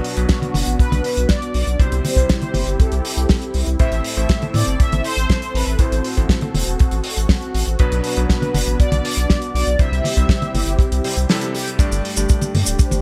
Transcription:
Already playing: electric grand piano B2 F#3 B3 D4 B4, analog synth pad B3 D4 F#4, analog polysynth F#4
0.04 open hi-hat
0.17 analog synth bass B1, electric grand piano B2 F#3 B3 D4 B4, closed hi-hat
0.29 analog polysynth F#4, kick, snare, closed hi-hat
0.42 closed hi-hat, high tom
0.54 analog synth bass F#1, open hi-hat, high tom
0.67 analog synth bass A1, closed hi-hat
0.79 analog polysynth B4, kick, closed hi-hat
0.92 analog synth bass B1, closed hi-hat, high tom
1.04 analog polysynth B4, open hi-hat
1.17 analog synth bass B1, closed hi-hat
1.29 analog polysynth D5, kick, snare, closed hi-hat
1.42 closed hi-hat
1.54 analog synth bass B1, analog polysynth D5, open hi-hat
1.67 analog synth bass B1, closed hi-hat
1.80 electric grand piano C3 G3 C4 E4 C5, analog synth pad C4 E4 G4, analog polysynth C5, kick, closed hi-hat
1.92 analog synth bass C2, closed hi-hat
2.05 open hi-hat, high tom
2.16 analog synth bass C2, electric grand piano C3 G3 C4 E4 C5, kick, closed hi-hat
2.29 kick, snare, closed hi-hat
2.42 closed hi-hat, high tom
2.54 analog synth bass G1, open hi-hat, high tom
2.67 analog synth bass G1, closed hi-hat
2.80 analog polysynth A4, kick, closed hi-hat
2.92 analog synth bass C2, closed hi-hat
3.05 open hi-hat
3.17 analog synth bass C2, closed hi-hat
3.29 kick, snare, open hi-hat
3.42 closed hi-hat
3.54 analog synth bass C2, open hi-hat
3.66 analog synth bass C2, closed hi-hat
3.79 electric grand piano A2 A3 C4 E4 C5, analog synth pad A4, analog polysynth E5, kick, closed hi-hat
3.92 analog synth bass A1, closed hi-hat
4.04 open hi-hat
4.17 analog synth bass A1, electric grand piano A2 A3 C4 E4 C5, analog polysynth E5, closed hi-hat
4.29 kick, snare, closed hi-hat
4.42 closed hi-hat, high tom
4.54 analog synth bass A2, analog polysynth D5, open hi-hat, high tom
4.67 analog synth bass G1, closed hi-hat
4.80 analog polysynth E5, kick, closed hi-hat
4.92 analog synth bass A1, closed hi-hat, high tom
5.04 analog polysynth C5, open hi-hat
5.17 analog synth bass A1, closed hi-hat
5.30 kick, snare, closed hi-hat
5.42 closed hi-hat
5.55 analog synth bass A1, analog polysynth B4, open hi-hat
5.67 analog synth bass A1, closed hi-hat
5.79 electric grand piano A2 A3 C4 E4 C5, analog synth pad F#4, analog polysynth C5, kick, closed hi-hat
5.92 analog synth bass A1, closed hi-hat
6.04 open hi-hat
6.17 analog synth bass A1, electric grand piano A2 A3 C4 E4 C5, kick, closed hi-hat
6.29 kick, snare, closed hi-hat
6.41 closed hi-hat, high tom
6.54 analog synth bass E1, open hi-hat, high tom
6.67 analog synth bass E1, closed hi-hat
6.79 kick, closed hi-hat
6.91 analog synth bass A1, closed hi-hat
7.04 open hi-hat
7.17 analog synth bass A1, closed hi-hat
7.29 kick, snare, open hi-hat
7.42 closed hi-hat
7.55 analog synth bass A1, open hi-hat
7.67 analog synth bass A1, closed hi-hat
7.79 electric grand piano B2 F#3 B3 D4 B4, analog synth pad B3 D4, analog polysynth B4, kick, closed hi-hat
7.92 analog synth bass B1, closed hi-hat
8.04 open hi-hat
8.17 analog synth bass B1, electric grand piano B2 F#3 B3 D4 B4, closed hi-hat
8.29 analog polysynth B4, kick, snare, closed hi-hat
8.42 closed hi-hat, high tom
8.54 analog synth bass F#1, open hi-hat, high tom
8.67 analog synth bass A1, closed hi-hat
8.79 analog polysynth D5, kick, closed hi-hat
8.92 analog synth bass B1, closed hi-hat, high tom
9.05 open hi-hat
9.17 analog synth bass B1, closed hi-hat
9.30 kick, snare, closed hi-hat
9.42 closed hi-hat
9.54 analog synth bass B1, analog polysynth D5, open hi-hat
9.67 analog synth bass B1, closed hi-hat
9.79 electric grand piano C3 G3 C4 E4 C5, analog synth pad C4 E4 G4, analog polysynth E5, kick, closed hi-hat
9.92 analog synth bass C2, closed hi-hat
10.04 open hi-hat, high tom
10.17 analog synth bass C2, electric grand piano C3 G3 C4 E4 C5, kick, closed hi-hat
10.29 kick, snare, closed hi-hat
10.42 closed hi-hat, high tom
10.54 analog synth bass G1, open hi-hat, high tom
10.67 analog synth bass G1, closed hi-hat
10.79 kick, closed hi-hat
10.92 analog synth bass C2, closed hi-hat
11.04 electric grand piano C3 G3 C4 E4 C5, open hi-hat
11.17 analog synth bass C2, closed hi-hat
11.29 electric grand piano C3 G3 C4 E4 A4, snare, open hi-hat
11.41 closed hi-hat
11.55 analog polysynth G4, open hi-hat
11.68 closed hi-hat
11.79 electric grand piano G2 A3 D4 G4 D5, analog synth pad A3 D4 G4, analog polysynth G4, kick, closed hi-hat, mid tom, cabasa
11.92 analog synth bass G1, closed hi-hat, cabasa
12.05 open hi-hat
12.17 analog synth bass G1, electric grand piano G2 A3 D4 G4 D5, closed hi-hat, cabasa
12.29 analog polysynth A4, kick, closed hi-hat, mid tom, cabasa
12.41 closed hi-hat, high tom, cabasa
12.54 analog synth bass G2, open hi-hat, high tom
12.66 analog synth bass D1, closed hi-hat, cabasa
12.79 analog polysynth C5, kick, closed hi-hat, mid tom, cabasa
12.91 analog synth bass G1, closed hi-hat, high tom, cabasa

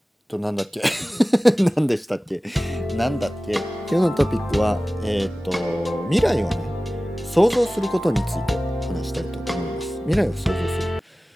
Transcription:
0.58 closed hi-hat
1.57 closed hi-hat
2.55 fingered electric bass F1, grand piano A3 F4 G4 E5, french horn section A3 F4 G4 E5, kick, closed hi-hat
2.89 closed hi-hat
3.22 closed hi-hat
3.53 grand piano G3 F4 G4 G5, cross-stick, closed hi-hat
3.60 grand piano A3
3.87 grand piano G5 C6, closed hi-hat
4.05 grand piano A5 E6
4.20 fingered electric bass G1, grand piano A5 D6, kick, closed hi-hat
4.39 grand piano G5 C6
4.52 fingered electric bass F1, french horn section A#3 C4 D4 C5, grand piano C4 A4 A#4 D5, kick, closed hi-hat
4.87 closed hi-hat
5.19 cross-stick, closed hi-hat
5.51 grand piano C4 A4 A#4 C5, cross-stick, closed hi-hat
5.60 grand piano D5
5.85 grand piano G5 C6, closed hi-hat
6.18 fingered electric bass F1, grand piano E5 A5, kick, closed hi-hat
6.33 grand piano C5 F5
6.48 fingered electric bass G1, grand piano G2 A#3 G4 A4 F5, french horn section F4 G4, kick, closed hi-hat
6.85 closed hi-hat
7.17 closed hi-hat
7.50 cross-stick, closed hi-hat
7.65 grand piano E5 A5
7.82 grand piano G5 C6, closed hi-hat
8.15 fingered electric bass A#1, grand piano F5 A#5, kick, closed hi-hat
8.32 grand piano E5 A5
8.47 fingered electric bass C2, grand piano C3 C4 G4 A#4 F5, french horn section A#3 C4, kick, closed hi-hat
8.82 closed hi-hat
9.14 cross-stick, closed hi-hat
9.45 grand piano C4 G4 A#4 F5, closed hi-hat
9.49 cross-stick
9.80 closed hi-hat
10.13 fingered electric bass G1, kick, closed hi-hat
10.45 fingered electric bass F1, grand piano A3 F4 G4 E5, alto saxophone A4, kick, crash
10.80 closed hi-hat

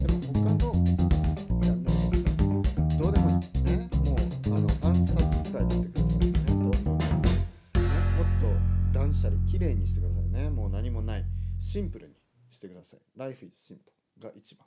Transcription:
0.09 clean electric guitar F3, kick, closed hi-hat
0.22 clean electric guitar C3, closed hi-hat
0.34 fingered electric bass G#2, closed hi-hat
0.47 clean electric guitar D#3, closed hi-hat
0.60 kick, closed hi-hat
0.73 fingered electric bass F2, closed hi-hat
0.86 closed hi-hat
0.99 fingered electric bass F2, clean electric guitar D#3, closed hi-hat
1.11 fingered electric bass D#2, clean electric guitar D#3, kick, closed hi-hat
1.24 kick, closed hi-hat
1.37 clean electric guitar G3, closed hi-hat
1.50 fingered electric bass A#1
1.62 clean electric guitar F3, closed hi-hat
1.87 fingered electric bass A#1, clean electric guitar D#3, open hi-hat
2.02 closed hi-hat
2.12 clean electric guitar F3, kick, closed hi-hat
2.25 clean electric guitar D#3, kick, closed hi-hat
2.39 fingered electric bass G2, kick, closed hi-hat
2.51 clean electric guitar G3
2.64 kick, closed hi-hat
2.77 fingered electric bass D#2, clean electric guitar D#3
2.90 closed hi-hat
3.02 fingered electric bass D#2, clean electric guitar F3, closed hi-hat
3.14 fingered electric bass F2, clean electric guitar D#3, kick, closed hi-hat
3.29 closed hi-hat
3.41 closed hi-hat
3.54 fingered electric bass C2, closed hi-hat
3.66 clean electric guitar F3, closed hi-hat
3.92 fingered electric bass C2, clean electric guitar D#3, closed hi-hat
4.05 closed hi-hat
4.17 clean electric guitar F3, kick, closed hi-hat
4.31 clean electric guitar C3, closed hi-hat
4.44 fingered electric bass G#2, closed hi-hat
4.56 clean electric guitar D#3, closed hi-hat
4.68 kick, closed hi-hat
4.82 fingered electric bass F2, clean electric guitar C3, closed hi-hat
4.94 closed hi-hat
5.07 fingered electric bass A#1, clean electric guitar D#3, closed hi-hat
5.19 fingered electric bass D#2, clean electric guitar D#3, kick, closed hi-hat
5.32 kick, closed hi-hat
5.44 clean electric guitar G3, closed hi-hat
5.60 fingered electric bass A#1
5.70 clean electric guitar F3, closed hi-hat
5.96 fingered electric bass A#1, clean electric guitar D#3, closed hi-hat
6.09 closed hi-hat
6.20 clean electric guitar F3, kick, closed hi-hat
6.34 clean electric guitar D#3, kick, closed hi-hat
6.48 fingered electric bass G2, kick, closed hi-hat
6.61 clean electric guitar G3
6.73 kick, closed hi-hat
6.86 fingered electric bass D#2, clean electric guitar D#3
7.00 snare
7.11 fingered electric bass D#2, clean electric guitar F3, floor tom
7.24 fingered electric bass F1, clean electric guitar F3, kick, snare
7.75 fingered electric bass F1, clean electric guitar F3, kick, crash

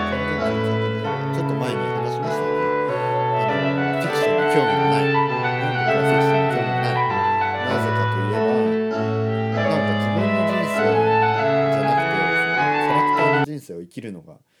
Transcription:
Already playing: harpsichord E2 G#3 D4 E4, cello E2, violin F#4 C#5
0.12 violin B4
0.38 harpsichord A3 C#4 E4
0.42 cello A2, harpsichord A2, violin E4 B4
1.04 cello C#3, harpsichord C#3, violin F#4 A4
1.12 violin B4
1.20 violin A4
1.30 violin B4
1.35 violin E4 A4
1.46 violin B4
1.54 violin A4
1.63 cello B2, harpsichord B2, violin F#4 B4
1.70 violin A4
1.96 violin G#4
2.23 harpsichord A3 D4 F#4
2.28 harpsichord D3, cello D3, violin B4
2.88 harpsichord B2, cello B2, violin A4 C#5
3.34 violin E5
3.49 harpsichord C#3, cello C#3, violin B4 D5
3.64 violin E5
3.79 violin F#5
3.93 violin E5
4.05 harpsichord B3 E4 G4, violin D5
4.09 harpsichord D3, cello D3, violin A4
4.22 violin E5
4.38 violin F#5
4.68 cello C#3, harpsichord C#3, violin G5
4.99 violin A5
5.14 violin B5
5.29 cello B2, harpsichord B2, violin G4 A5
5.44 violin F#5
5.59 violin G5
5.75 violin F#5
5.84 harpsichord A3 E4 G4
5.88 harpsichord C#3, cello C#3, violin A4 E5
6.04 violin F#5
6.18 violin G5
6.34 violin E5
6.49 harpsichord B2, cello B2, violin F#4 F#5
6.80 violin G5
6.96 violin B5
7.10 harpsichord G2, cello G2, violin E4 A5
7.41 violin F#5
7.56 violin D5
7.67 harpsichord A3 D4 F#4, violin B4
7.71 harpsichord A2, cello A2, violin F#4
8.33 harpsichord A3, cello A3, violin F#4 A4
8.65 violin E4
8.91 harpsichord C#4 E4 A4
8.95 harpsichord A2, cello A2, violin F#4
9.28 violin G4
9.52 harpsichord B3 E4 B4
9.57 cello G#2, harpsichord G#2, violin G#4 D5
9.64 violin C#5
9.73 violin D5
10.17 cello G#3, harpsichord G#3, violin B4 E5
10.49 violin D5
10.63 violin E5
10.74 harpsichord C#4 E4 A4, violin A4
10.78 cello A2, harpsichord A2, violin F#5
10.94 violin G#5
11.08 violin A5
11.22 violin F#5
11.34 cello C#3, harpsichord C#4 E4 A4, violin G#4
11.38 harpsichord C#3, violin E5
11.83 violin G#5
11.98 harpsichord E3, cello E3, violin F#5
12.54 harpsichord D3 B3 F#4 B4, cello D3, violin F#4 G#5
12.74 violin A5
12.88 violin B5
13.13 harpsichord C#4 E4 A4
13.17 cello C#3, harpsichord C#3, violin A4 E5
13.33 violin F#5

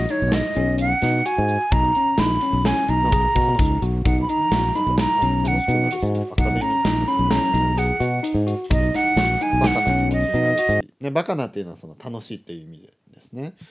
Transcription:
Already playing: flute D#5
0.09 tine electric piano D#4, flute C#5, closed hi-hat
0.22 fretless electric bass B1
0.32 flute D#5, snare, closed hi-hat
0.55 fretless electric bass B1, tine electric piano C#4, closed hi-hat
0.78 flute F#5, closed hi-hat
1.02 fretless electric bass B2, tine electric piano D#4, snare, closed hi-hat
1.26 tine electric piano F#4, flute G#5, closed hi-hat
1.38 fretless electric bass G#2
1.48 closed hi-hat
1.72 fretless electric bass B1, tine electric piano D#4, flute A#5, kick, closed hi-hat
1.95 tine electric piano C#4, closed hi-hat
2.18 fretless electric bass A#1, tine electric piano D#4, flute B5, snare, closed hi-hat
2.41 tine electric piano C#4, closed hi-hat
2.53 fretless electric bass B1
2.65 tine electric piano C#4, flute G#5, snare, closed hi-hat
2.88 fretless electric bass B1, tine electric piano D#4, flute A#5, closed hi-hat
3.12 tine electric piano G#4, kick, closed hi-hat
3.35 fretless electric bass B2, tine electric piano F#4, kick, closed hi-hat
3.59 fretless electric bass C#2, tine electric piano D#4, kick, closed hi-hat
3.82 fretless electric bass B1, tine electric piano F#4, closed hi-hat
4.05 fretless electric bass B1, tine electric piano D#4, flute F#5, kick, closed hi-hat
4.22 flute B5
4.29 tine electric piano D#4, flute A#5, closed hi-hat
4.51 fretless electric bass A#1, tine electric piano F#4, snare, closed hi-hat
4.75 tine electric piano D#4, flute B5, closed hi-hat
4.87 fretless electric bass B1
4.98 flute A#5, snare, closed hi-hat
5.22 fretless electric bass B1, tine electric piano C#4, closed hi-hat
5.45 flute F#5, closed hi-hat
5.68 fretless electric bass B2, tine electric piano D#4, closed hi-hat
5.91 tine electric piano F#4, closed hi-hat
6.03 fretless electric bass G#2
6.15 closed hi-hat
6.38 fretless electric bass B1, tine electric piano D#4, flute F#5, kick, closed hi-hat
6.61 tine electric piano C#4, flute A#5, closed hi-hat
6.84 fretless electric bass A#1, tine electric piano D#4, snare, closed hi-hat
7.08 tine electric piano C#4, flute B5, closed hi-hat
7.19 fretless electric bass B1
7.31 tine electric piano C#4, flute A#5, snare, closed hi-hat
7.54 fretless electric bass B1, tine electric piano D#4, closed hi-hat
7.77 tine electric piano G#4, flute F#5, closed hi-hat
8.00 fretless electric bass B2, tine electric piano F#4, closed hi-hat
8.23 tine electric piano D#4, closed hi-hat
8.34 fretless electric bass G#2
8.47 tine electric piano F#4, closed hi-hat
8.70 fretless electric bass B1, tine electric piano D#4, flute D#5, kick, closed hi-hat
8.94 tine electric piano D#4, flute F#5, snare, closed hi-hat
9.16 fretless electric bass A#1, tine electric piano F#4, snare, closed hi-hat
9.41 tine electric piano D#4, flute G#5, closed hi-hat
9.53 fretless electric bass B1
9.64 flute F#5, snare, closed hi-hat
9.87 fretless electric bass B1, tine electric piano C#4, closed hi-hat
10.11 flute D#5, closed hi-hat
10.34 fretless electric bass B2, tine electric piano D#4, closed hi-hat
10.58 tine electric piano F#4, closed hi-hat
10.69 fretless electric bass G#2

